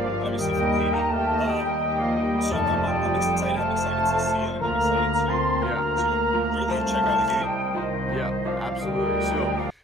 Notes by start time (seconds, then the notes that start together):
Already playing: G1 G2 F3 A#4 D5 F5
0.05 G3 D4 F4 F5
0.22 A#3 G4 D5
0.38 D#2 D#3 G3 G4 D#5 G5
0.43 G3 G5
0.59 A#3 A#4 D#5
0.76 G3 D#4 G4 G5
0.93 A#3 A#4 D#5 G5 A#5
1.11 A3 G4 A#4 F5 A5
1.15 G3 G5
1.32 A#3 A#4 D#5
1.47 D#2 G3 D#5 G5
1.52 G4
1.67 A#3 A#4 D#5
1.83 G3 G4 A#4 G5
1.99 F3 A#3 D5 D#5 F5
2.05 A#4
2.16 G3 D#4 D#5 G5
2.23 G4
2.35 A#3 D#5
2.40 A#4
2.51 F1 F2 F3 A3 A4 D5 F5 A5
2.58 F4
2.70 F3 A4 C5
2.86 G3 A3 F4 A4 D#5 G5
2.91 F4
3.04 F3 A4 C5
3.21 A3 A4 C5
3.25 F4
3.40 F3 A4 C5
3.56 F1 F2 A3 F4 A4 C5 F5 A5 F6
3.75 F3 A4 C5
3.92 A3 F4 A4 C5
4.09 F3 C5
4.13 A4
4.25 A3 F4 A4
4.31 F4
4.42 F3 A4 C5
4.60 D2 D3 F3 A#3 F4 A#4 F5 A#5
4.94 F3 A#3 F4 A#4
5.27 F3 C4 F4 A#4 F5 A5 C6
5.62 D2 F3 A#3 F4 A#4 F5 A#5
5.97 F3 F4 A#4 F5
6.33 F3 A#3 F4 A#4
6.68 C2 C3 F3 A3 D#4 C5 F5 A5
7.03 F3 C4 D#4 C5
7.39 F3 D#4 C5 G5
7.44 G3 D#5
7.74 C2 D#3 F3 D#4 C5 D#5 F5
8.09 F3 D#4 C5 D#5
8.45 F3 C4 D#4 C5 D5 F5
8.81 D2 D3 F3 G3 D4 A#4 D#5 G5
9.20 A#3
9.58 F3 F4 D5 F5